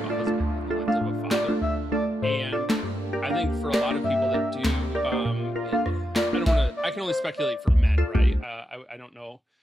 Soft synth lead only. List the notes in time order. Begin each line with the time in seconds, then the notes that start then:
0.10 D5
0.88 F5
1.31 D5
1.62 E5
1.92 D5
2.22 C5
2.52 D5
3.30 F5
3.73 D5
4.04 E5
4.95 D5
5.73 F5
6.16 D5
6.46 E5
6.77 D5
7.07 C5
7.37 D5